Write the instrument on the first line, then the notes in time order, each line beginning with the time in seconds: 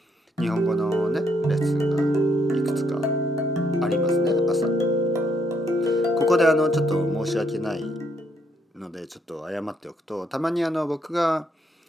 kalimba
0.38 F3
0.56 G4
0.92 A4
1.27 A4
1.44 D3
1.61 D4
1.80 A4
1.98 D4
2.15 G4
2.50 C4
2.68 D5
3.03 E5
3.38 E5
3.56 F3
3.74 F4
3.92 C5
4.09 F4
4.27 A#4
4.62 A#3
4.80 C5
5.16 D5
5.51 D5
5.68 F4
5.86 A#4
6.04 F5
6.21 A#4
6.39 E5
6.73 D3
6.92 E4
7.28 F4
7.63 F4
7.82 A3
8.00 D4
8.18 A4
8.36 D4
8.53 G4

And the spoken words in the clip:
日本語のねレッスンがいくつかありますね朝。ここであのちょっと申し訳ないのでちょっと謝っておくとたまにあの僕が